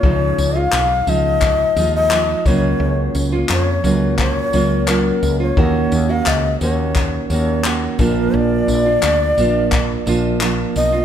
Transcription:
Already playing: shakuhachi C#5
0.03 fretless electric bass C#2, nylon-string guitar C#3 F3 G#3 D#4 F4, kick
0.38 fretless electric bass C#2, tambourine
0.55 nylon-string guitar G#3 D#4 F4, shakuhachi F5
0.72 fretless electric bass B1, clap
1.07 fretless electric bass C#2, nylon-string guitar F3 G#3 D#4 F4, shakuhachi D#5, tambourine
1.42 kick, clap
1.76 fretless electric bass D#2, nylon-string guitar F3 G#3 D#4 F4, tambourine
1.96 shakuhachi D#5
2.11 nylon-string guitar F3 G#3 D#4 F4, clap
2.46 fretless electric bass C#2, nylon-string guitar C#3 F#3 A#3 C#4 F4, shakuhachi C#5, kick, tambourine
2.80 fretless electric bass C#2
3.15 fretless electric bass C#2, tambourine
3.32 nylon-string guitar A#3 C#4 F4
3.49 fretless electric bass F2, shakuhachi C5, clap
3.63 shakuhachi C#5
3.84 fretless electric bass C#2, nylon-string guitar F#3 A#3 C#4 F4, tambourine
4.19 shakuhachi C5, kick, clap
4.33 shakuhachi C#5
4.53 fretless electric bass C#2, nylon-string guitar F#3 A#3 C#4 F4, tambourine
4.87 nylon-string guitar F#3 A#3 C#4 F4, shakuhachi A#4, clap
5.23 fretless electric bass C#2, tambourine
5.40 nylon-string guitar A#3 C#4 F4, shakuhachi C#5
5.57 fretless electric bass D#2, nylon-string guitar D#3 A#3 C#4 F#4, kick
5.92 fretless electric bass D#2, tambourine
6.09 nylon-string guitar A#3 C#4 F#4, shakuhachi F5
6.26 fretless electric bass C#2, shakuhachi D#5, clap
6.61 fretless electric bass D#2, nylon-string guitar D#3 A#3 C#4 F#4, shakuhachi C#5, tambourine
6.96 kick, clap
7.30 fretless electric bass D#2, nylon-string guitar D#3 A#3 C#4 F#4, shakuhachi C#5, tambourine
7.64 nylon-string guitar D#3 A#3 C#4 F#4, clap
7.99 fretless electric bass A#1, nylon-string guitar A#2 F3 A#3 D4 F4, shakuhachi A#4, kick, tambourine
8.34 fretless electric bass A#1, shakuhachi D5
8.68 fretless electric bass A#1, tambourine
8.86 nylon-string guitar A#3 D4 F4
9.03 fretless electric bass D2, clap
9.37 fretless electric bass A#1, nylon-string guitar F3 A#3 D4 F4, tambourine
9.72 kick, clap
10.06 fretless electric bass A#1, nylon-string guitar F3 A#3 D4 F4, tambourine
10.41 nylon-string guitar F3 A#3 D4 F4, clap
10.76 fretless electric bass B1, shakuhachi D#5, tambourine
10.92 nylon-string guitar A#3 D4 F4

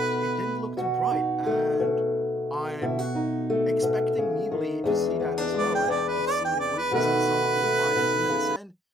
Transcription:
Already playing: steel-string acoustic guitar B2 A3 D#4 F#4, harmonica B4
0.77 steel-string acoustic guitar B2 F#4
1.12 steel-string acoustic guitar D#4
1.46 steel-string acoustic guitar A3
1.80 steel-string acoustic guitar B2
2.82 steel-string acoustic guitar B2 E4
2.99 steel-string acoustic guitar F#4
3.15 steel-string acoustic guitar D#4
3.50 steel-string acoustic guitar A3
3.82 steel-string acoustic guitar B2
4.18 steel-string acoustic guitar C#3
4.52 steel-string acoustic guitar D#3
4.84 steel-string acoustic guitar E2 E3 G#3 D4 G#4
5.20 steel-string acoustic guitar B3
5.38 steel-string acoustic guitar D4
5.54 steel-string acoustic guitar G#3, harmonica D5
5.75 harmonica G5
5.88 steel-string acoustic guitar E2, harmonica D5
6.09 harmonica B4
6.27 harmonica D5
6.45 harmonica G5
6.60 harmonica D5
6.78 harmonica B4
6.91 steel-string acoustic guitar B2 D#3 A3 D#4 F#4, harmonica B4
7.28 steel-string acoustic guitar D#4
7.63 steel-string acoustic guitar A3
7.96 steel-string acoustic guitar B2
8.29 steel-string acoustic guitar C#3

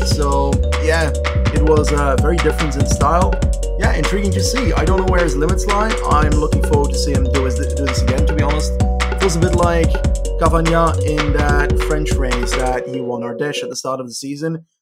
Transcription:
Already playing: 808-style bass B1, kalimba C#5
0.02 cross-stick
0.11 808-style bass B1, kick, closed hi-hat
0.22 closed hi-hat
0.32 kalimba B4, closed hi-hat
0.53 808-style bass D2, kick, closed hi-hat
0.63 kalimba D5
0.73 kalimba B4, clap, closed hi-hat
0.94 closed hi-hat
1.01 closed hi-hat
1.05 kalimba C#5, closed hi-hat
1.14 kalimba D5, closed hi-hat
1.25 clap
1.35 808-style bass B1
1.46 808-style bass B1, kick, clap
1.56 kalimba B4, kick, closed hi-hat
1.67 cross-stick
1.76 808-style bass B1, kalimba D5, kick
1.88 clap
1.97 closed hi-hat
2.18 808-style bass B1, kalimba F#5, kick, closed hi-hat
2.39 clap, closed hi-hat
2.50 808-style bass A#1, cross-stick
2.59 kalimba E5, clap, closed hi-hat
2.80 808-style bass B1, kalimba D5, kick, closed hi-hat
2.86 closed hi-hat
2.91 kick, closed hi-hat
2.96 closed hi-hat
3.01 kick, closed hi-hat
3.21 808-style bass F#1, kalimba C#5, kick, closed hi-hat
3.33 cross-stick
3.42 808-style bass F#1, kick, closed hi-hat
3.53 closed hi-hat
3.63 kalimba A#4, closed hi-hat
3.84 808-style bass F#1, kick, closed hi-hat
3.94 kalimba C#5
4.04 kalimba A#4, clap, closed hi-hat
4.25 808-style bass F#2, closed hi-hat
4.32 kalimba B4, closed hi-hat
4.39 closed hi-hat
4.45 808-style bass F#1, kalimba C#5, closed hi-hat
4.57 clap
4.66 808-style bass F#1
4.77 808-style bass F#1, kick, clap
4.87 kalimba F#4, kick, closed hi-hat
4.98 cross-stick
5.08 808-style bass F#1, kalimba A#4, kick
5.19 clap
5.28 closed hi-hat
5.49 808-style bass F#1, kalimba C#5, kick, closed hi-hat
5.70 clap, closed hi-hat
5.81 cross-stick
5.90 kalimba B4, clap, closed hi-hat
5.97 closed hi-hat
6.04 closed hi-hat
6.11 808-style bass F#1, kalimba C#5, kick, closed hi-hat
6.22 kick
6.32 kalimba A#4, kick, open hi-hat
6.52 808-style bass B1, kalimba C#5, kick, closed hi-hat
6.64 cross-stick
6.73 808-style bass B1, kick, closed hi-hat
6.84 closed hi-hat
6.94 kalimba B4, closed hi-hat
7.15 808-style bass D2, kick, closed hi-hat
7.25 kalimba D5
7.35 kalimba B4, clap, closed hi-hat
7.56 closed hi-hat
7.63 closed hi-hat
7.67 kalimba C#5, closed hi-hat
7.76 kalimba D5, closed hi-hat
7.88 clap
7.97 808-style bass B1
8.08 808-style bass B1, kick, clap
8.18 kalimba B4, kick, closed hi-hat
8.29 cross-stick
8.39 808-style bass B1, kalimba D5, kick
8.50 clap
8.60 closed hi-hat
8.80 808-style bass B1, kalimba F#5, kick, closed hi-hat
9.01 clap, closed hi-hat
9.12 808-style bass A#1, cross-stick
9.21 kalimba E5, clap, closed hi-hat
9.42 808-style bass B1, kalimba D5, kick, closed hi-hat
9.48 closed hi-hat
9.53 kick, closed hi-hat
9.58 closed hi-hat
9.63 kick, closed hi-hat
9.84 808-style bass F#1, kalimba C#5, kick, closed hi-hat
9.95 cross-stick
10.04 808-style bass F#1, kick, closed hi-hat
10.15 closed hi-hat
10.25 kalimba A#4, closed hi-hat
10.46 808-style bass F#1, kick, closed hi-hat
10.56 kalimba C#5
10.66 kalimba A#4, clap, closed hi-hat
10.87 808-style bass F#2, closed hi-hat
10.94 closed hi-hat
10.98 kalimba B4, closed hi-hat
11.08 808-style bass F#1, kalimba C#5, closed hi-hat
11.19 clap
11.28 808-style bass F#1
11.39 808-style bass F#1, kick, clap
11.49 808-style bass F#1, kalimba F#4, kick, closed hi-hat
11.60 cross-stick
11.70 808-style bass F#1, kalimba A#4, kick
11.81 clap
11.91 closed hi-hat
12.11 808-style bass F#1, kalimba C#5, kick, closed hi-hat
12.32 clap, closed hi-hat
12.43 cross-stick
12.52 kalimba B4, clap, closed hi-hat
12.59 closed hi-hat
12.66 closed hi-hat
12.73 kalimba C#5
12.94 kalimba A#4
13.14 kalimba C#5
13.56 kalimba B4

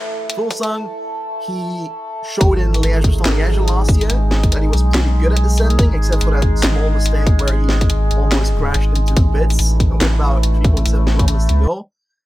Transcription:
Already playing: sub bass A1, synth drone A3 E4 A4
0.30 sub bass A1, closed hi-hat
0.51 kick, closed hi-hat
0.63 closed hi-hat
2.41 sub bass G#1, synth drone G#3 D#4 G#4, kick, closed hi-hat
2.74 closed hi-hat
2.83 sub bass G#1, closed hi-hat
3.04 kick, closed hi-hat
3.25 sub bass G#1, snare, clap, closed hi-hat
3.68 closed hi-hat
3.89 kick, closed hi-hat
4.01 closed hi-hat
4.10 sub bass G#1, closed hi-hat
4.31 snare
4.43 kick, closed hi-hat
4.52 closed hi-hat
4.73 sub bass B1, closed hi-hat
4.94 snare, clap, closed hi-hat
5.37 closed hi-hat
5.58 closed hi-hat
5.70 closed hi-hat
5.79 sub bass G#1, kick, closed hi-hat
6.12 closed hi-hat
6.21 sub bass G#1, closed hi-hat
6.42 kick, closed hi-hat
6.63 sub bass G#1, snare, clap, closed hi-hat
7.06 closed hi-hat
7.27 kick, closed hi-hat
7.39 closed hi-hat
7.48 sub bass G#1, closed hi-hat
7.69 snare
7.81 kick, closed hi-hat
7.90 closed hi-hat
8.11 sub bass G#1, closed hi-hat
8.32 snare, clap, closed hi-hat
8.74 sub bass G#1, closed hi-hat
8.95 closed hi-hat
9.08 closed hi-hat
9.17 sub bass A1, synth drone A3 E4 B4, kick, closed hi-hat
9.50 closed hi-hat
9.59 sub bass A1, closed hi-hat
9.80 kick, closed hi-hat
10.01 sub bass A1, snare, clap, closed hi-hat
10.43 closed hi-hat
10.64 kick, closed hi-hat
10.77 closed hi-hat
10.86 sub bass A1, closed hi-hat
11.07 snare
11.19 kick, closed hi-hat
11.28 closed hi-hat
11.49 sub bass C#2, closed hi-hat

